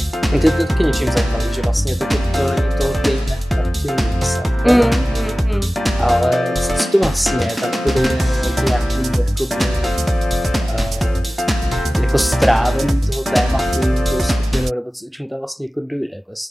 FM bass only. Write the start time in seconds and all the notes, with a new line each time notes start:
0.23 F1
0.37 F2
0.93 C2
1.07 C2
1.40 G1
1.77 G2
1.87 F2
2.10 G1
2.24 F2
2.81 F1
2.95 F1
3.28 F1
3.65 F2
3.74 D2
3.98 F1
4.12 F2
4.68 C2
4.82 C2
5.15 G1
5.53 G2
5.62 F2
5.85 G1
5.99 F2
6.56 F1
6.69 F1
7.03 F1
7.40 F2
7.87 C2
7.96 D1
8.10 D2
8.43 C2
8.57 C2
8.90 G1
9.27 G2
9.74 D2
9.84 F1
9.98 D2
10.31 F1
10.45 F1
10.78 F1
11.15 F2
11.62 C2
11.71 D1
11.85 D2
12.18 C2
12.32 C2
12.65 G1
13.02 G2
13.49 D2
13.59 F1
13.73 D2
14.06 F1
14.20 F1
14.53 F1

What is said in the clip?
to je to taky něčím zajímavý, že vlastně jako to není to lpění nad, nad tím výsledkem, mm, mm, mm. ale co, co to vlastně, tam jako dojde k nějakému jakoby uh, jako strávení toho tématu, tou skupinou, nebo co, čemu tam vlastně jako dojde, jako jestli